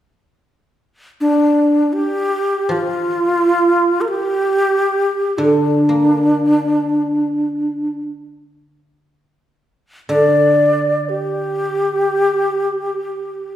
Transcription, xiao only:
1.21 1.95 D4 medium
1.93 2.73 G4 medium
2.72 4.03 F4 medium
4.01 4.10 A#4 medium
4.09 5.39 G4 medium
5.38 8.02 D4 medium
10.09 11.11 D5 medium
11.09 13.56 G4 medium

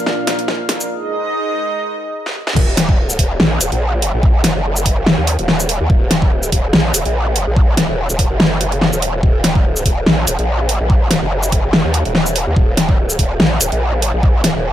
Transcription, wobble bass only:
2.56 3.17 D#1 loud
3.19 3.38 D#1 loud
3.40 3.59 A#1 loud
3.61 3.70 D#1 loud
3.72 4.12 A#1 loud
4.14 4.54 A#1 loud
4.55 5.16 F#1 loud
5.18 5.37 D#2 loud
5.39 5.79 D#1 loud
5.80 5.88 D#2 loud
5.90 6.33 D#1 loud
6.33 6.51 D1 loud
6.52 6.72 D#1 loud
6.73 6.93 A#1 loud
6.94 7.04 D#1 loud
7.05 7.45 A#1 loud
7.47 7.87 A#1 loud
7.89 8.08 D#1 loud
8.10 8.29 D#1 loud
8.30 8.91 F#1 loud
8.93 9.22 D#1 loud
9.23 9.66 D#1 loud
9.66 9.84 D1 loud
9.86 10.05 D#1 loud
10.06 10.26 A#1 loud
10.27 10.37 D#1 loud
10.39 10.79 A#1 loud
10.80 11.20 A#1 loud
11.22 11.83 F#1 loud
11.85 12.04 D#2 loud
12.05 12.45 D#1 loud
12.47 12.55 D#2 loud
12.56 13.17 D#1 loud
13.19 13.38 D#1 loud
13.40 13.59 A#1 loud
13.61 13.70 D#1 loud
13.72 14.12 A#1 loud
14.14 14.54 A#1 loud
14.55 14.72 D#1 medium

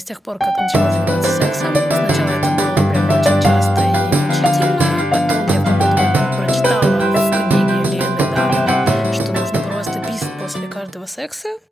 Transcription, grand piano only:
0.41 0.58 G5 loud
0.58 0.73 F#5 medium
0.75 1.09 E5 loud
1.08 1.26 B4 medium
1.24 1.77 C5 medium
1.75 1.91 D5 medium
1.91 2.44 E5 medium
2.43 3.13 G5 medium
3.09 3.27 E5 medium
3.26 3.42 D5 medium
3.45 3.76 F5 loud
3.77 4.48 G5 loud
4.44 5.10 F5 loud
5.11 5.77 F5 medium
5.80 5.97 G5 medium
5.97 6.45 F#5 loud
6.48 6.64 E5 medium
6.64 7.12 B4 loud
7.14 8.47 E5 loud
8.49 8.54 G5 medium
8.67 9.38 F#5 medium
9.35 9.88 E5 medium
9.86 11.18 F#5 medium

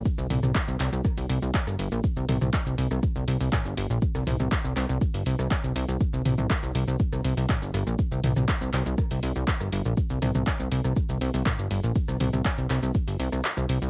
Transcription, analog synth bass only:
0.18 0.27 C2 medium
0.30 0.40 C2 loud
0.43 0.52 C2 medium
0.68 0.77 C2 medium
0.80 0.89 C2 loud
0.93 1.01 C2 medium
1.18 1.26 C2 medium
1.29 1.39 C2 loud
1.42 1.51 C2 medium
1.67 1.76 G1 medium
1.79 1.88 G1 loud
1.92 2.01 A#1 medium
2.17 2.25 C2 medium
2.29 2.38 C2 loud
2.41 2.50 C2 medium
2.66 2.75 C2 medium
2.78 2.87 C2 loud
2.91 3.00 C2 medium
3.16 3.25 C2 medium
3.28 3.37 C2 loud
3.41 3.49 C2 medium
3.65 3.74 G1 medium
3.77 3.87 G1 loud
3.90 3.99 A#1 medium
4.15 4.24 C2 medium
4.27 4.36 C2 loud
4.40 4.48 C2 medium
4.65 4.73 C2 medium
4.76 4.86 C2 loud
4.89 4.98 C2 medium
5.14 5.23 G1 medium
5.26 5.35 C2 loud
5.39 5.48 C2 medium
5.64 5.72 C2 medium
5.76 5.85 C2 loud
5.88 5.97 C2 medium
6.13 6.22 C2 medium
6.25 6.35 C2 loud
6.38 6.47 C2 medium
6.63 6.72 C2 medium
6.75 6.84 C2 loud
6.88 6.96 C2 medium
7.12 7.21 C2 medium
7.24 7.34 C2 loud
7.37 7.46 C2 medium
7.62 7.71 G1 medium
7.74 7.83 G1 loud
7.87 7.96 A#1 medium
8.12 8.20 C2 medium
8.24 8.33 C2 loud
8.37 8.45 C2 medium
8.61 8.70 C2 medium
8.73 8.83 C2 loud
8.86 8.95 C2 medium
9.11 9.20 C2 medium
9.23 9.32 C2 loud
9.36 9.44 C2 medium
9.61 9.69 G1 medium
9.73 9.82 G1 loud
9.85 9.94 A#1 medium
10.10 10.19 C2 medium
10.22 10.31 C2 loud
10.35 10.44 C2 medium
10.60 10.68 C2 medium
10.72 10.81 C2 loud
10.85 10.93 C2 medium
11.09 11.18 C2 medium
11.21 11.30 C2 loud
11.34 11.43 C2 medium
11.59 11.68 G1 medium
11.71 11.80 G1 loud
11.84 11.92 A#1 medium
12.08 12.17 C2 medium
12.20 12.30 C2 loud
12.33 12.42 C2 medium
12.58 12.67 C2 medium
12.70 12.79 C2 loud
12.83 12.91 C2 medium
13.08 13.16 G1 medium
13.20 13.29 C2 loud
13.32 13.41 C2 medium
13.57 13.66 C2 medium
13.69 13.78 C2 loud
13.82 13.90 C2 medium

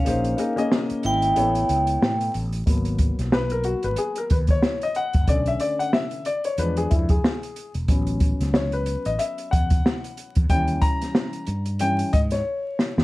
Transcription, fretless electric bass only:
0.07 0.34 A#1 loud
0.91 muted fretless electric bass stroke soft
1.05 1.32 G#1 medium
1.37 1.64 A1 loud
1.69 1.96 C#2 medium
2.02 2.29 A2 loud
2.35 2.62 A1 medium
2.67 3.10 G#1 loud
3.19 3.73 B1 medium
3.84 3.95 G#1 medium
4.31 4.58 D#2 medium
5.15 5.26 F#1 medium
5.28 5.55 B1 loud
6.58 6.85 E2 medium
6.92 7.19 F2 medium
7.75 7.86 E1 medium
7.89 8.32 A1 loud
8.40 8.95 C#2 medium
9.06 9.17 A1 medium
9.53 9.80 E2 loud
10.37 10.48 E2 medium
10.50 10.77 D#2 loud
11.48 12.02 G2 medium
12.14 12.41 G#2 loud
12.98 13.04 D#2 loud

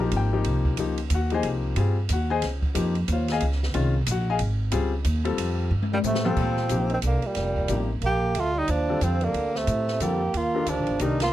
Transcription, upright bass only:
0.00 0.11 A#1 medium
0.12 0.44 G#1 medium
0.45 0.77 C2 medium
0.77 1.10 C#2 medium
1.10 1.43 D#2 medium
1.43 1.75 C2 medium
1.76 2.08 G2 medium
2.09 2.41 D#2 medium
2.42 2.74 C#2 medium
2.75 3.07 F2 medium
3.08 3.40 D#2 medium
3.41 3.73 C#2 medium
3.75 4.06 C2 medium
4.07 4.39 A#1 medium
4.39 4.72 G#1 medium
4.73 5.04 C#2 medium
5.05 5.37 D#2 medium
5.38 5.70 F2 medium
5.71 6.03 G2 medium
6.04 6.36 A2 medium
6.36 6.69 A#2 medium
6.70 7.02 A#1 medium
7.03 7.22 C2 medium
7.23 muted upright bass stroke soft
7.36 7.68 F1 medium
7.69 8.01 A1 medium
8.01 8.34 A#1 medium
8.35 8.67 D2 medium
8.68 9.01 D#2 medium
9.01 9.33 F2 medium
9.34 9.66 D2 medium
9.67 9.99 A2 medium
10.00 10.33 F2 medium
10.34 10.66 D#2 medium
10.66 10.79 D2 medium
10.77 10.88 A#1 medium
10.89 10.99 G1 medium
11.00 11.32 C2 medium

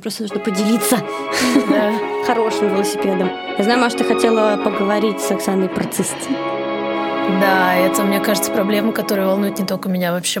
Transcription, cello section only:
0.31 1.02 G#4 medium
1.05 1.79 E4 medium
1.78 2.50 F#4 medium
2.51 2.75 E4 medium
2.74 2.99 D#4 medium
2.98 4.69 C#4 medium
4.72 5.84 E4 medium
6.22 9.57 C#2 medium

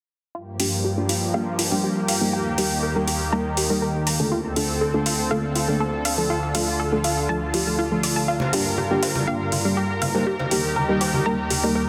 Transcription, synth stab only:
0.60 0.94 G3 medium
0.60 0.94 A#3 medium
0.60 0.94 D4 medium
0.60 0.94 F4 medium
0.60 0.94 G4 medium
0.97 1.08 G3 medium
0.97 1.08 A#3 medium
0.97 1.08 D4 medium
0.97 1.08 F4 medium
0.97 1.08 G4 loud
1.34 1.45 G3 medium
1.34 1.45 A#3 medium
1.34 1.45 D4 medium
1.34 1.45 F4 medium
1.34 1.45 G4 loud
1.72 1.89 G3 medium
1.72 1.89 A#3 medium
1.72 1.89 D4 medium
1.72 1.89 F4 medium
1.72 1.89 G4 loud
2.21 2.39 G3 medium
2.21 2.39 A#3 medium
2.21 2.39 D#4 medium
2.21 2.39 G4 medium
2.21 2.39 A#4 medium
2.58 2.93 G3 medium
2.58 2.93 A#3 medium
2.58 2.93 D#4 medium
2.58 2.93 G4 medium
2.58 2.93 A#4 medium
2.96 3.06 G3 medium
2.96 3.06 A#3 medium
2.96 3.06 D#4 medium
2.96 3.06 G4 medium
2.96 3.06 A#4 loud
3.32 3.44 G3 medium
3.32 3.44 A#3 medium
3.32 3.44 D#4 medium
3.32 3.44 G4 medium
3.32 3.44 A#4 loud
3.70 3.87 G3 medium
3.70 3.87 A#3 medium
3.70 3.87 D#4 medium
3.70 3.87 G4 medium
3.70 3.87 A#4 loud
4.20 4.37 D3 medium
4.20 4.37 A3 medium
4.20 4.37 A#3 medium
4.20 4.37 D4 medium
4.20 4.37 F4 medium
4.20 4.37 A4 medium
4.56 4.91 D3 medium
4.56 4.91 A3 medium
4.56 4.91 A#3 medium
4.56 4.91 D4 medium
4.56 4.91 F4 medium
4.56 4.91 A4 medium
4.94 5.05 D3 medium
4.94 5.05 A3 medium
4.94 5.05 A#3 medium
4.94 5.05 D4 medium
4.94 5.05 F4 medium
4.94 5.05 A4 loud
5.31 5.42 D3 medium
5.31 5.42 A3 medium
5.31 5.42 A#3 medium
5.31 5.42 D4 medium
5.31 5.42 F4 medium
5.31 5.42 A4 loud
5.68 5.86 D3 medium
5.68 5.86 A3 medium
5.68 5.86 A#3 medium
5.68 5.86 D4 medium
5.68 5.86 F4 medium
5.68 5.86 A4 loud
6.18 6.35 F3 medium
6.18 6.35 A3 medium
6.18 6.35 D4 medium
6.18 6.35 F4 medium
6.18 6.35 A4 medium
6.55 6.89 F3 medium
6.55 6.89 A3 medium
6.55 6.89 D4 medium
6.55 6.89 F4 medium
6.55 6.89 A4 medium
6.92 7.03 F3 medium
6.92 7.03 A3 medium
6.92 7.03 D4 medium
6.92 7.03 F4 medium
6.92 7.03 A4 loud
7.29 7.40 F3 medium
7.29 7.40 A3 medium
7.29 7.40 D4 medium
7.29 7.40 F4 medium
7.29 7.40 A4 loud
7.54 7.64 F3 medium
7.54 7.64 A3 medium
7.54 7.64 D4 medium
7.54 7.64 F4 medium
7.54 7.64 G4 loud
7.67 7.84 F3 medium
7.67 7.84 A3 medium
7.67 7.84 D4 medium
7.67 7.84 F4 medium
7.67 7.84 A4 medium
7.91 8.27 F3 medium
7.91 8.27 A3 medium
7.91 8.27 D4 medium
7.91 8.27 F4 medium
7.91 8.27 A4 medium
8.53 8.88 G3 medium
8.53 8.88 A#3 medium
8.53 8.88 D4 medium
8.53 8.88 F4 medium
8.53 8.88 G4 medium
8.91 9.01 G3 medium
8.91 9.01 A#3 medium
8.91 9.01 D4 medium
8.91 9.01 F4 medium
8.91 9.01 G4 loud
9.27 9.39 G3 medium
9.27 9.39 A#3 medium
9.27 9.39 D4 medium
9.27 9.39 F4 medium
9.27 9.39 G4 loud
9.65 9.82 G3 medium
9.65 9.82 A#3 medium
9.65 9.82 D4 medium
9.65 9.82 F4 medium
9.65 9.82 G4 loud
10.15 10.32 G3 medium
10.15 10.32 A#3 medium
10.15 10.32 D#4 medium
10.15 10.32 G4 medium
10.15 10.32 A#4 medium
10.51 10.86 G3 medium
10.51 10.86 A#3 medium
10.51 10.86 D#4 medium
10.51 10.86 G4 medium
10.51 10.86 A#4 loud
10.89 11.00 G3 medium
10.89 11.00 A#3 medium
10.89 11.00 D#4 medium
10.89 11.00 G4 medium
10.89 11.00 A#4 loud
11.26 11.37 G3 medium
11.26 11.37 A#3 medium
11.26 11.37 D#4 medium
11.26 11.37 G4 medium
11.26 11.37 A#4 loud
11.63 11.81 G3 medium
11.63 11.81 A#3 medium
11.63 11.81 D#4 medium
11.63 11.81 G4 medium
11.63 11.81 A#4 loud

